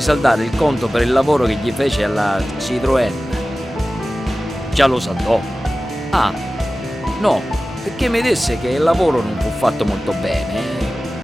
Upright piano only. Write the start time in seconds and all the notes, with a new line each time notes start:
0.04 B4
0.27 A4
1.44 E5
1.92 D5
2.58 D5
2.83 B4
3.30 B4
3.76 A4
3.99 G4
5.17 G5
5.65 F#5
6.34 F#5
6.58 E5
7.03 B5
7.51 A5
8.21 A5
8.43 F5
8.89 F5
9.37 E5
10.09 E5
10.31 E5
10.55 D5
10.78 C5